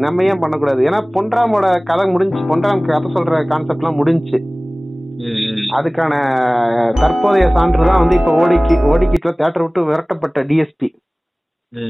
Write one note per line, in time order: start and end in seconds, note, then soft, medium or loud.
0.00 2.29 A2 medium
0.00 2.30 B3 medium
0.00 2.31 C#4 medium
0.00 2.31 E4 medium
0.00 2.32 G#4 medium
2.30 6.90 C3 medium
2.30 6.91 B3 medium
2.30 6.92 D4 medium
2.30 6.92 E4 medium
2.35 6.93 G4 medium
6.94 7.07 A1 loud
6.94 7.78 B3 medium
6.94 7.78 C#4 medium
6.94 7.79 E4 medium
6.94 8.15 F#5 loud
6.98 7.80 G#4 medium
7.40 7.61 A1 loud
7.68 8.06 A1 loud
7.82 8.36 B3 medium
7.82 8.37 C#4 medium
7.82 8.37 E4 medium
7.82 8.38 G#4 medium
8.11 8.22 E1 medium
8.11 8.71 E5 loud
8.38 9.16 B3 medium
8.38 9.16 C#4 medium
8.38 9.16 E4 medium
8.43 9.16 G#4 medium
8.55 8.86 A1 medium
8.69 9.16 D#5 medium
8.84 9.16 E1 medium